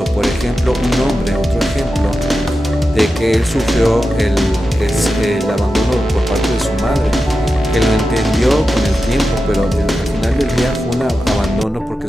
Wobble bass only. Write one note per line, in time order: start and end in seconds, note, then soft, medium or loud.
1.09 1.94 E1 loud
2.47 2.98 D2 loud
2.99 3.15 E2 medium
3.85 4.70 A1 loud
6.61 7.46 A1 loud
7.99 8.32 A1 loud
8.34 8.84 A1 loud
9.37 10.22 E1 loud